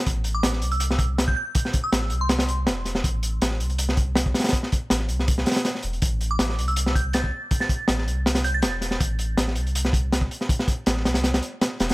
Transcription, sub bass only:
X:1
M:4/4
L:1/8
Q:1/4=161
K:Am
V:1 name="Sub bass" clef=bass
A,,,2 A,,, C,,4 z | z2 A,,, C,,3 E,,,2 | A,,,2 A,,, C,,4 z | z2 A,,, C,,2 z2 E,,, |
A,,,2 A,,, C,,4 z | z2 A,,, C,,3 E,,,2 | A,,,2 A,,, C,,4 z | z2 A,,, C,,2 z2 E,,, |]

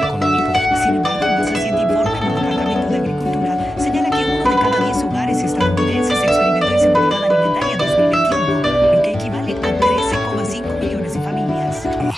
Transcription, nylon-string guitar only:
X:1
M:6/8
L:1/8
Q:3/8=119
K:A
V:1 name="Nylon-string guitar"
D, [A,DF] [A,DF] A,, [A,DF] [A,DF] | E, [DEG] [DEG] B,, [DEG] [DEG] | A,, [A,B,C] [A,B,C] E,, [A,B,C] [A,B,C] | [K:D] D, [CDF] [CDF] A,, [CDF] [CDF] |
D, [CDF] [CDF] A,, [CDF] [CDF] | B,, [B,DA] [B,DA] F,, [B,DA] [B,DA] | B,, [B,DA] [B,DA] F,, [B,DA] [B,DA] | E, [DEG] [DEG] B,, [DEG] [DEG] |
E, [DEG] [DEG] B,, [DEG] [DEG] | A,, [A,CG] [A,CG] E,, [A,CG] [A,CG] | A,, [A,CG] [A,CG] E,, [A,CG] [A,CG] | D, [DEF] [DEF] A,, [DEF] [DEF] |]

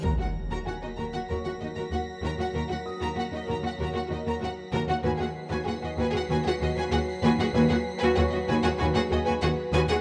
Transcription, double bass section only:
X:1
M:4/4
L:1/16
Q:1/4=96
K:Abdor
V:1 name="Double bass section" clef=bass
E,, z3 E,, z E,, z E,, z E,, z E,, z E,, z | E,, z3 E,, z E,, z E,, z E,, z E,, z E,, z | E,, z3 E,, z E,, z E,, z E,, z E,, z E,, z | E,, z3 E,, z E,, z E,, z E,, z E,, z E,, z |]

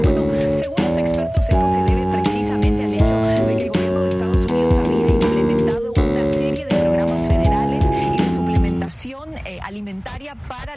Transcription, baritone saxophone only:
X:1
M:4/4
L:1/16
Q:"Swing 16ths" 1/4=81
K:Dlyd
V:1 name="Baritone saxophone" clef=bass
D,,3 E,, E,,3 z F,,4 G,,4 | A,,3 F,, F,,4 E,,4 ^D,,3 z | D,,3 E,, E,,4 C,,4 ^E,,4 |]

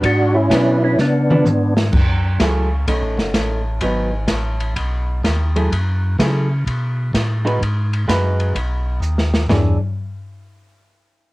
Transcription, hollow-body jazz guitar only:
X:1
M:4/4
L:1/8
Q:"Swing" 1/4=127
K:Bdor
V:1 name="Hollow-body jazz guitar"
z2 [F,B,D]2 z [^E,B,D] z2 | z2 [F,A,EG] z [A,C^D]3 z | [F,B,^D] z6 [F,A,EG] | z2 [F,A,EG] z4 [G,^DFB] |
z2 [G,^DFB]2 z4 | [E,DGc] z6 z |]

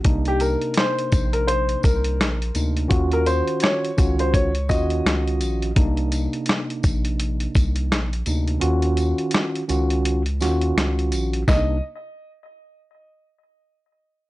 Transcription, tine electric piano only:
X:1
M:4/4
L:1/8
Q:"Swing 16ths" 1/4=84
K:Eblyd
V:1 name="Tine electric piano"
[C,B,DE]6 z [C,B,DE] | [E,_DF_G]3 [E,DFG] z [E,DFG]3 | [C,B,DE]6 z [C,B,DE] | [E,_DF_G]3 [E,DFG] z [E,DFG]3 |
[C,B,DE] z6 z |]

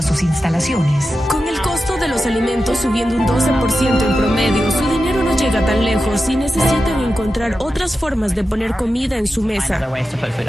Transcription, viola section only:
X:1
M:3/4
L:1/8
Q:1/4=110
K:C
V:1 name="Viola section"
z2 [CE]2 [CE]2 | z2 [B,F]2 [B,F]2 | [CE]2 [CE]2 [B,F]2 | [CE]4- [CE] z |
[CE] z4 z |]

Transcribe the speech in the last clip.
a sus instalaciones. Con el costo de los alimentos subiendo un 12% en promedio, su dinero no llega tan lejos y necesitan encontrar otras formas de poner comida en su mesa.